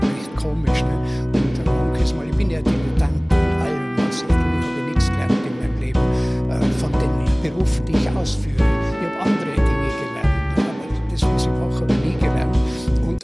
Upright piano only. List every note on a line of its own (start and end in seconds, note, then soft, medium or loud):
0.00 0.56 A3 medium
0.00 0.56 C#4 medium
0.00 0.56 E4 medium
0.00 0.56 G4 medium
0.00 0.57 A4 loud
0.67 1.59 F#3 medium
0.67 1.59 B3 medium
0.67 1.59 D#4 medium
0.67 1.60 F#4 medium
0.67 1.60 B4 loud
1.67 3.04 F#3 medium
1.67 3.04 B3 medium
1.67 3.04 D#4 medium
1.67 3.04 F#4 medium
1.67 3.04 B4 loud
3.30 4.23 G3 loud
3.30 4.23 B3 medium
3.30 4.23 E4 medium
3.30 4.23 G4 loud
3.30 4.23 F#5 medium
4.29 5.83 E3 loud
4.29 5.83 B3 medium
4.29 5.83 E4 medium
4.29 5.83 F#4 medium
4.29 5.83 B4 loud
5.95 6.87 F#3 medium
5.95 6.87 B3 medium
5.95 6.87 D#4 medium
5.95 6.87 F#4 medium
5.95 6.87 B4 loud
6.93 8.30 F#3 medium
6.93 8.31 B3 medium
6.93 8.31 D#4 medium
6.93 8.31 F#4 medium
6.93 8.31 B4 loud
8.59 9.51 A3 loud
8.59 9.51 C#4 loud
8.59 9.51 E4 medium
8.59 9.52 G4 medium
8.59 9.52 A4 loud
9.57 11.11 A3 medium
9.57 11.11 C#4 medium
9.57 11.11 E4 medium
9.57 11.11 G4 medium
9.57 11.11 A4 loud
11.22 12.14 F#3 loud
11.22 12.14 B3 medium
11.22 12.14 D#4 medium
11.22 12.15 F#4 loud
11.22 12.15 B4 loud
12.22 13.18 F#3 medium
12.22 13.18 B3 medium
12.22 13.18 D#4 medium
12.22 13.18 F#4 medium
12.22 13.18 B4 loud